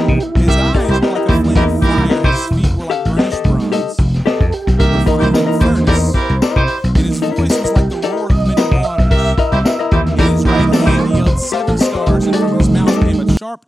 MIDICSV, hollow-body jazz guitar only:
0, 0, Header, 1, 2, 480
1, 0, Start_track
1, 0, Tempo, 538600
1, 430, Time_signature, 4, 2, 24, 8
1, 11917, End_track
2, 0, Start_track
2, 0, Title_t, "Hollow-body jazz guitar"
2, 0, Program_c, 0, 26
2, 0, Note_on_c, 0, 64, 92
2, 0, Note_on_c, 0, 70, 96
2, 0, Note_on_c, 0, 75, 100
2, 107, Note_off_c, 0, 64, 0
2, 111, Note_off_c, 0, 70, 0
2, 114, Note_off_c, 0, 75, 0
2, 665, Note_on_c, 0, 64, 84
2, 672, Note_on_c, 0, 70, 90
2, 678, Note_on_c, 0, 75, 92
2, 851, Note_off_c, 0, 64, 0
2, 855, Note_off_c, 0, 70, 0
2, 858, Note_off_c, 0, 75, 0
2, 903, Note_on_c, 0, 64, 66
2, 912, Note_on_c, 0, 70, 70
2, 916, Note_on_c, 0, 75, 70
2, 1017, Note_off_c, 0, 75, 0
2, 1023, Note_off_c, 0, 70, 0
2, 1028, Note_on_c, 0, 75, 94
2, 1029, Note_off_c, 0, 64, 0
2, 1034, Note_on_c, 0, 70, 87
2, 1039, Note_on_c, 0, 64, 78
2, 1186, Note_off_c, 0, 75, 0
2, 1189, Note_off_c, 0, 70, 0
2, 1192, Note_off_c, 0, 64, 0
2, 1386, Note_on_c, 0, 64, 79
2, 1395, Note_on_c, 0, 70, 81
2, 1399, Note_on_c, 0, 75, 93
2, 1552, Note_off_c, 0, 64, 0
2, 1557, Note_off_c, 0, 70, 0
2, 1558, Note_off_c, 0, 75, 0
2, 1868, Note_on_c, 0, 64, 86
2, 1872, Note_on_c, 0, 70, 102
2, 1881, Note_on_c, 0, 75, 95
2, 2034, Note_off_c, 0, 64, 0
2, 2036, Note_off_c, 0, 70, 0
2, 2040, Note_off_c, 0, 75, 0
2, 2582, Note_on_c, 0, 67, 83
2, 2585, Note_on_c, 0, 69, 84
2, 2592, Note_on_c, 0, 77, 94
2, 2752, Note_off_c, 0, 67, 0
2, 2753, Note_off_c, 0, 69, 0
2, 2757, Note_off_c, 0, 77, 0
2, 2822, Note_on_c, 0, 67, 63
2, 2829, Note_on_c, 0, 69, 69
2, 2834, Note_on_c, 0, 75, 73
2, 2946, Note_off_c, 0, 75, 0
2, 2951, Note_off_c, 0, 69, 0
2, 2956, Note_on_c, 0, 75, 82
2, 2959, Note_off_c, 0, 67, 0
2, 2962, Note_on_c, 0, 69, 81
2, 2970, Note_on_c, 0, 67, 68
2, 3113, Note_off_c, 0, 75, 0
2, 3116, Note_off_c, 0, 69, 0
2, 3120, Note_off_c, 0, 67, 0
2, 3312, Note_on_c, 0, 67, 80
2, 3320, Note_on_c, 0, 69, 88
2, 3327, Note_on_c, 0, 75, 90
2, 3477, Note_off_c, 0, 67, 0
2, 3481, Note_off_c, 0, 69, 0
2, 3485, Note_off_c, 0, 75, 0
2, 3793, Note_on_c, 0, 67, 85
2, 3801, Note_on_c, 0, 69, 101
2, 3804, Note_on_c, 0, 75, 98
2, 3958, Note_off_c, 0, 67, 0
2, 3962, Note_off_c, 0, 69, 0
2, 3964, Note_off_c, 0, 75, 0
2, 4511, Note_on_c, 0, 64, 78
2, 4519, Note_on_c, 0, 70, 90
2, 4526, Note_on_c, 0, 75, 84
2, 4677, Note_off_c, 0, 64, 0
2, 4682, Note_off_c, 0, 70, 0
2, 4685, Note_off_c, 0, 75, 0
2, 4751, Note_on_c, 0, 64, 60
2, 4757, Note_on_c, 0, 70, 67
2, 4763, Note_on_c, 0, 75, 66
2, 4861, Note_off_c, 0, 75, 0
2, 4871, Note_on_c, 0, 75, 83
2, 4872, Note_off_c, 0, 70, 0
2, 4877, Note_off_c, 0, 64, 0
2, 4883, Note_on_c, 0, 70, 66
2, 4888, Note_on_c, 0, 64, 70
2, 5031, Note_off_c, 0, 75, 0
2, 5037, Note_off_c, 0, 70, 0
2, 5039, Note_off_c, 0, 64, 0
2, 5236, Note_on_c, 0, 64, 79
2, 5246, Note_on_c, 0, 70, 87
2, 5252, Note_on_c, 0, 75, 98
2, 5421, Note_off_c, 0, 64, 0
2, 5426, Note_off_c, 0, 70, 0
2, 5429, Note_off_c, 0, 75, 0
2, 5721, Note_on_c, 0, 64, 81
2, 5724, Note_on_c, 0, 70, 86
2, 5734, Note_on_c, 0, 75, 105
2, 5903, Note_off_c, 0, 64, 0
2, 5905, Note_off_c, 0, 70, 0
2, 5910, Note_off_c, 0, 75, 0
2, 6435, Note_on_c, 0, 64, 82
2, 6444, Note_on_c, 0, 70, 79
2, 6450, Note_on_c, 0, 76, 82
2, 6620, Note_off_c, 0, 64, 0
2, 6625, Note_off_c, 0, 70, 0
2, 6628, Note_off_c, 0, 76, 0
2, 6684, Note_on_c, 0, 64, 56
2, 6691, Note_on_c, 0, 70, 61
2, 6697, Note_on_c, 0, 75, 69
2, 6799, Note_off_c, 0, 75, 0
2, 6805, Note_off_c, 0, 70, 0
2, 6810, Note_on_c, 0, 75, 82
2, 6812, Note_off_c, 0, 64, 0
2, 6816, Note_on_c, 0, 70, 73
2, 6822, Note_on_c, 0, 64, 70
2, 6960, Note_off_c, 0, 75, 0
2, 6963, Note_off_c, 0, 70, 0
2, 6966, Note_off_c, 0, 64, 0
2, 7162, Note_on_c, 0, 64, 90
2, 7166, Note_on_c, 0, 70, 83
2, 7170, Note_on_c, 0, 75, 86
2, 7343, Note_off_c, 0, 64, 0
2, 7345, Note_off_c, 0, 70, 0
2, 7347, Note_off_c, 0, 75, 0
2, 7638, Note_on_c, 0, 64, 88
2, 7646, Note_on_c, 0, 70, 97
2, 7649, Note_on_c, 0, 75, 103
2, 7800, Note_off_c, 0, 64, 0
2, 7804, Note_off_c, 0, 70, 0
2, 7806, Note_off_c, 0, 75, 0
2, 8359, Note_on_c, 0, 64, 80
2, 8366, Note_on_c, 0, 70, 87
2, 8372, Note_on_c, 0, 75, 90
2, 8520, Note_off_c, 0, 64, 0
2, 8524, Note_off_c, 0, 70, 0
2, 8527, Note_off_c, 0, 75, 0
2, 8598, Note_on_c, 0, 64, 65
2, 8600, Note_on_c, 0, 70, 61
2, 8610, Note_on_c, 0, 75, 66
2, 8717, Note_off_c, 0, 75, 0
2, 8725, Note_off_c, 0, 70, 0
2, 8727, Note_on_c, 0, 75, 91
2, 8728, Note_off_c, 0, 64, 0
2, 8735, Note_on_c, 0, 70, 81
2, 8739, Note_on_c, 0, 64, 78
2, 8878, Note_off_c, 0, 75, 0
2, 8882, Note_off_c, 0, 70, 0
2, 8884, Note_off_c, 0, 64, 0
2, 9076, Note_on_c, 0, 64, 81
2, 9083, Note_on_c, 0, 70, 96
2, 9090, Note_on_c, 0, 75, 93
2, 9259, Note_off_c, 0, 64, 0
2, 9263, Note_off_c, 0, 70, 0
2, 9266, Note_off_c, 0, 75, 0
2, 9557, Note_on_c, 0, 64, 92
2, 9562, Note_on_c, 0, 70, 95
2, 9570, Note_on_c, 0, 75, 100
2, 9739, Note_off_c, 0, 64, 0
2, 9742, Note_off_c, 0, 70, 0
2, 9746, Note_off_c, 0, 75, 0
2, 10267, Note_on_c, 0, 67, 89
2, 10275, Note_on_c, 0, 69, 87
2, 10282, Note_on_c, 0, 77, 91
2, 10433, Note_off_c, 0, 67, 0
2, 10437, Note_off_c, 0, 69, 0
2, 10441, Note_off_c, 0, 77, 0
2, 10509, Note_on_c, 0, 67, 62
2, 10519, Note_on_c, 0, 69, 61
2, 10523, Note_on_c, 0, 75, 75
2, 10626, Note_off_c, 0, 75, 0
2, 10636, Note_off_c, 0, 69, 0
2, 10636, Note_on_c, 0, 75, 82
2, 10642, Note_off_c, 0, 67, 0
2, 10647, Note_on_c, 0, 69, 76
2, 10651, Note_on_c, 0, 67, 71
2, 10815, Note_off_c, 0, 75, 0
2, 10820, Note_off_c, 0, 69, 0
2, 10822, Note_off_c, 0, 67, 0
2, 10986, Note_on_c, 0, 67, 89
2, 10993, Note_on_c, 0, 69, 93
2, 10998, Note_on_c, 0, 75, 98
2, 11173, Note_off_c, 0, 67, 0
2, 11177, Note_off_c, 0, 69, 0
2, 11179, Note_off_c, 0, 75, 0
2, 11467, Note_on_c, 0, 67, 85
2, 11479, Note_on_c, 0, 69, 100
2, 11483, Note_on_c, 0, 75, 100
2, 11654, Note_off_c, 0, 67, 0
2, 11660, Note_off_c, 0, 69, 0
2, 11662, Note_off_c, 0, 75, 0
2, 11917, End_track
0, 0, End_of_file